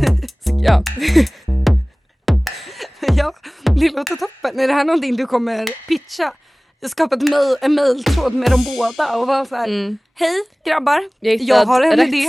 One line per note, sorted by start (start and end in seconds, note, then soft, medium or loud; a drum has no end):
0.07 kick medium
0.07 closed hi-hat medium
0.28 closed hi-hat medium
0.46 0.81 C#2 medium
0.46 closed hi-hat medium
0.68 kick medium
0.86 0.95 C#2 soft
0.86 finger snap loud
0.86 closed hi-hat medium
1.08 1.24 C#2 medium
1.08 closed hi-hat medium
1.27 closed hi-hat medium
1.48 1.64 C2 medium
1.67 kick loud
2.28 kick medium
2.47 finger snap loud
3.08 kick medium
3.67 kick medium
4.07 finger snap loud
5.67 finger snap loud
7.27 finger snap loud
8.07 kick loud
8.07 snare medium
8.47 kick loud
8.47 crash medium